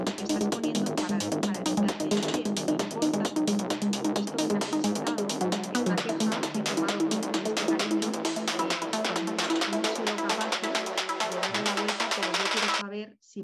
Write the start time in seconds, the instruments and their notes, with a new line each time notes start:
Already playing: riser
0.07 synth arpeggio sound G#3, kick, snare, closed hi-hat, tambourine
0.18 analog synth bass C#2, closed hi-hat
0.29 analog synth bass C#2, synth arpeggio sound D#4, open hi-hat, tambourine
0.41 analog synth bass C#2, synth arpeggio sound G#3, closed hi-hat
0.52 kick, closed hi-hat, mid tom, tambourine
0.64 analog synth bass G#1, synth arpeggio sound D#4, closed hi-hat, mid tom
0.75 analog synth bass G#1, synth arpeggio sound G#3, open hi-hat, tambourine
0.86 analog synth bass G#1, closed hi-hat, mid tom
0.98 synth arpeggio sound D#4, kick, snare, closed hi-hat, open hi-hat
1.09 analog synth bass G#1, synth arpeggio sound G#3, closed hi-hat
1.20 analog synth bass G#2, open hi-hat, tambourine
1.32 analog synth bass G#1, synth arpeggio sound D#4, closed hi-hat, mid tom
1.43 synth arpeggio sound G#3, kick, closed hi-hat, tambourine
1.54 analog synth bass B1, closed hi-hat, mid tom
1.66 analog synth bass B1, synth arpeggio sound D#4, open hi-hat, tambourine
1.77 analog synth bass B1, synth arpeggio sound G#3, closed hi-hat
1.88 kick, snare, closed hi-hat, tambourine
2.00 analog synth bass G#1, synth arpeggio sound D#4, closed hi-hat
2.11 analog synth bass G#1, synth arpeggio sound G#3, snare, open hi-hat, tambourine
2.17 snare, tambourine
2.23 analog synth bass G#1, snare, closed hi-hat, tambourine
2.28 snare, tambourine
2.34 synth arpeggio sound D#4, kick, closed hi-hat, mid tom, tambourine
2.45 analog synth bass G#1, synth arpeggio sound G#3, closed hi-hat, mid tom
2.57 analog synth bass G#1, open hi-hat, tambourine
2.68 analog synth bass G#1, synth arpeggio sound D#4, closed hi-hat, mid tom
2.79 synth arpeggio sound G#3, kick, snare, closed hi-hat, tambourine
2.91 analog synth bass G#1, closed hi-hat
3.02 analog synth bass G#1, synth arpeggio sound D#4, open hi-hat, tambourine
3.13 analog synth bass G#1, synth arpeggio sound G#3, closed hi-hat, mid tom
3.25 kick, closed hi-hat, tambourine
3.36 analog synth bass B1, synth arpeggio sound D#4, closed hi-hat, mid tom
3.48 analog synth bass B1, synth arpeggio sound G#3, open hi-hat, tambourine
3.59 analog synth bass B1, closed hi-hat
3.70 synth arpeggio sound D#4, kick, snare, closed hi-hat, tambourine
3.82 analog synth bass C#2, synth arpeggio sound G#3, closed hi-hat
3.93 analog synth bass C#2, open hi-hat, tambourine
4.04 analog synth bass C#2, synth arpeggio sound D#4, closed hi-hat
4.16 synth arpeggio sound G#3, kick, closed hi-hat, mid tom, tambourine
4.27 analog synth bass G#1, closed hi-hat, mid tom
4.38 analog synth bass G#1, synth arpeggio sound D#4, open hi-hat, tambourine
4.50 analog synth bass G#1, synth arpeggio sound G#3, closed hi-hat, mid tom
4.61 kick, snare, closed hi-hat, open hi-hat
4.73 analog synth bass G#1, synth arpeggio sound D#4, closed hi-hat
4.84 analog synth bass G#2, synth arpeggio sound G#3, open hi-hat, tambourine
4.95 analog synth bass G#1, closed hi-hat, mid tom
5.07 synth arpeggio sound D#4, kick, closed hi-hat, tambourine
5.18 analog synth bass G#1, synth arpeggio sound G#3, closed hi-hat, mid tom
5.29 analog synth bass G#1, open hi-hat, tambourine
5.41 analog synth bass G#2, synth arpeggio sound F#3, closed hi-hat
5.52 synth arpeggio sound G#3, kick, snare, closed hi-hat, tambourine
5.64 analog synth bass B1, closed hi-hat
5.75 analog synth bass G#2, synth arpeggio sound B3, open hi-hat, tambourine
5.86 analog synth bass G#2, synth arpeggio sound F#3, closed hi-hat
5.98 kick, snare, closed hi-hat, mid tom, tambourine
6.09 analog synth bass A1, synth arpeggio sound E4, closed hi-hat, mid tom
6.20 analog synth bass A1, synth arpeggio sound A3, open hi-hat, tambourine
6.32 analog synth bass A1, snare, closed hi-hat, mid tom
6.43 synth arpeggio sound E4, kick, snare, closed hi-hat, tambourine
6.54 analog synth bass A1, synth arpeggio sound A3, closed hi-hat
6.66 analog synth bass A1, snare, open hi-hat, tambourine
6.77 analog synth bass A1, synth arpeggio sound E4, closed hi-hat, mid tom
6.88 kick, snare, closed hi-hat, tambourine
7.00 analog synth bass C2, synth arpeggio sound E4, closed hi-hat, mid tom
7.11 analog synth bass C2, synth arpeggio sound A3, open hi-hat, tambourine
7.23 analog synth bass C2, closed hi-hat
7.34 synth arpeggio sound E4, kick, snare, closed hi-hat, tambourine
7.45 analog synth bass D2, synth arpeggio sound A3, closed hi-hat
7.57 analog synth bass D2, snare, open hi-hat, tambourine
7.68 analog synth bass D2, synth arpeggio sound E4, closed hi-hat
7.79 kick, snare, closed hi-hat, mid tom, tambourine
7.91 analog synth bass A1, synth arpeggio sound E4, closed hi-hat, mid tom
8.02 analog synth bass A1, synth arpeggio sound A3, open hi-hat, tambourine
8.14 analog synth bass A1, closed hi-hat, mid tom
8.25 synth arpeggio sound E4, kick, snare, closed hi-hat, open hi-hat
8.36 analog synth bass A1, synth arpeggio sound A3, closed hi-hat
8.48 analog synth bass A2, snare, open hi-hat, tambourine
8.59 analog synth bass A1, synth arpeggio sound E4, closed hi-hat, mid tom
8.70 kick, snare, closed hi-hat, tambourine
8.82 analog synth bass C2, synth arpeggio sound E4, closed hi-hat, mid tom
8.93 analog synth bass C2, synth arpeggio sound A3, open hi-hat, tambourine
9.04 analog synth bass C2, snare, closed hi-hat
9.16 synth arpeggio sound E4, kick, snare, closed hi-hat, tambourine
9.27 analog synth bass A1, synth arpeggio sound A3, closed hi-hat
9.38 analog synth bass A1, snare, open hi-hat, tambourine
9.44 snare, tambourine
9.50 analog synth bass A1, synth arpeggio sound E4, snare, closed hi-hat, tambourine
9.56 snare, tambourine
9.61 kick, snare, closed hi-hat, mid tom, tambourine
9.73 analog synth bass A1, synth arpeggio sound E4, closed hi-hat, mid tom
9.84 analog synth bass A1, synth arpeggio sound A3, snare, open hi-hat, tambourine
9.95 analog synth bass A1, closed hi-hat, mid tom
10.07 kick, snare, closed hi-hat, tambourine
10.18 analog synth bass A1, synth arpeggio sound E4, closed hi-hat
10.29 analog synth bass A1, synth arpeggio sound A3, snare, open hi-hat, tambourine
10.41 analog synth bass A1, snare, closed hi-hat, mid tom, tambourine
10.52 kick, snare, closed hi-hat, tambourine
10.64 analog synth bass C2, synth arpeggio sound E4, snare, closed hi-hat, mid tom, tambourine
10.75 analog synth bass C2, synth arpeggio sound A3, snare, open hi-hat, tambourine
10.86 analog synth bass C2, closed hi-hat
10.98 kick, snare, closed hi-hat, tambourine
11.09 analog synth bass D2, synth arpeggio sound E4, closed hi-hat
11.20 analog synth bass D2, synth arpeggio sound A3, snare, open hi-hat, tambourine
11.32 analog synth bass D2, closed hi-hat
11.43 kick, snare, closed hi-hat, mid tom, tambourine
11.54 analog synth bass A1, synth arpeggio sound E4, snare, closed hi-hat, mid tom
11.66 analog synth bass A1, snare, open hi-hat, tambourine
11.77 analog synth bass A1, synth arpeggio sound E4, snare, closed hi-hat, mid tom
11.88 kick, snare, closed hi-hat, open hi-hat
12.00 analog synth bass A1, synth arpeggio sound E4, snare, closed hi-hat
12.11 analog synth bass A2, snare, open hi-hat, tambourine
12.23 analog synth bass A1, synth arpeggio sound E4, snare, closed hi-hat, mid tom
12.34 kick, snare, closed hi-hat, tambourine, reverse cymbal
12.40 snare
12.45 analog synth bass A1, synth arpeggio sound E4, snare, closed hi-hat, mid tom
12.51 snare
12.57 analog synth bass A1, snare, open hi-hat, tambourine
12.62 snare
12.68 analog synth bass A2, synth arpeggio sound E4, snare, closed hi-hat
12.74 snare